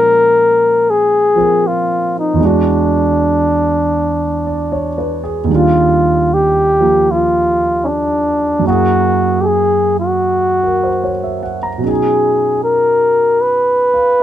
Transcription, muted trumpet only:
Already playing: A#4
0.90 G#4
1.67 F4
2.19 D#4
2.46 D4
5.53 F4
6.34 G4
7.11 F4
7.84 C#4 D4
8.67 F#4
9.41 G4 G#4
10.00 F#4
11.87 G#4
12.64 A#4
13.41 B4

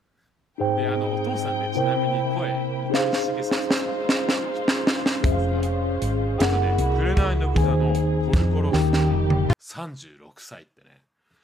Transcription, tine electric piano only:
0.58 G#2 D#4 G#4 C5 G5
1.75 C3 E4 A#4 C5 G5
2.90 D#4 G#4 C5
2.95 F5
5.23 C#4 G#4 C5 E5
5.32 F5
6.40 E4 G#4 A#4 F#5
7.55 D#3 D#4 G#4 B4 G#5
7.64 C5
8.72 D#3 D#4 G4 A#4 G5

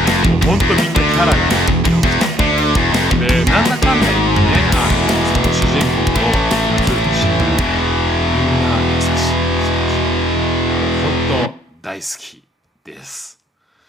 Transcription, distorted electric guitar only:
0.05 F2
0.23 E2
0.41 E2
0.60 E2
0.78 muted distorted electric guitar stroke
0.95 D3
1.32 E2
1.50 F2
1.68 E2
1.85 E2
2.04 E2
2.21 muted distorted electric guitar stroke
2.40 D3
2.75 E2
2.93 F2
3.11 E2
3.29 E2
3.47 E2
3.65 muted distorted electric guitar stroke
3.83 D3
4.00 G#2
4.53 E2
4.71 E2 B2 E3
6.15 A2 E3 A3
7.58 E2 B2 E3

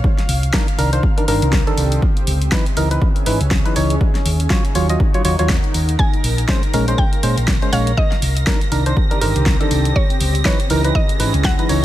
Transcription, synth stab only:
0.54 D#3 D4 A#4
0.78 D#3 D4 A#4
0.93 D#3 D4 C5
1.18 D#3 D4 A#4
1.28 D#3 D4 A#4
1.67 D#3 D4 A4
2.52 E3 D#4 B4
2.77 E3 D#4 A#4
2.91 E3 D#4 B4
3.26 E3 D#4 B4
3.65 E3 D#4 B4
3.76 E3 D#4 C#5
4.50 F#3 F4 C#5
4.75 F#3 F4 C#5
4.90 F#3 F4 D#5
5.14 F#3 F4 C#5
5.25 F#3 F4 C#5
5.39 F#3 F4 C#5
6.49 G#3 C#4 C5
6.74 G#3 C#4 A#4
6.88 G#3 C#4 C5
7.23 G#3 C#4 C5
7.62 G#3 C#4 C5
7.73 G#3 C#4 C#5
8.47 D#3 D4 A#4
8.72 D#3 D4 A#4
8.86 D#3 D4 C5
9.11 D#3 D4 A#4
9.21 D3 D#3 A#4
9.60 D#3 D4 A4
10.45 E3 D#4 B4
10.70 E3 D#4 A#4
10.84 E3 D#4 B4
11.20 E3 D#4 B4
11.59 E3 D#4 B4
11.69 E3 D#4 C#5

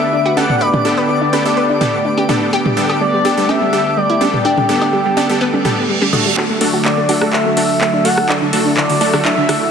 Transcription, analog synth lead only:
Already playing: E5
0.37 F#5
0.61 D5
1.09 D5
3.01 D5
3.49 E5
3.97 D5
4.45 G4
6.85 D5
7.33 E5
8.05 F#5
8.77 D5
9.25 E5

